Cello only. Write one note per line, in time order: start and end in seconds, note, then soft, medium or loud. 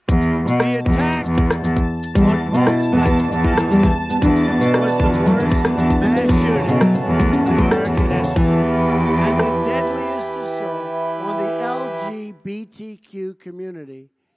0.08 0.39 E2 medium
0.47 0.55 B2 medium
0.86 1.17 E2 medium
1.25 1.56 E2 medium
1.64 1.72 E2 medium
2.15 2.46 E2 medium
2.54 2.62 B2 loud
2.93 3.24 E2 medium
3.31 3.62 E2 medium
3.70 3.78 E2 medium
4.22 4.53 E2 loud
4.61 4.69 B2 loud
5.00 5.31 E2 medium
5.38 5.69 E2 medium
5.77 5.85 E2 medium
6.29 6.60 E2 loud
6.68 6.76 B2 medium
7.07 7.38 E2 loud
7.46 7.76 E2 loud
7.84 8.15 E2 medium
8.36 9.87 E2 medium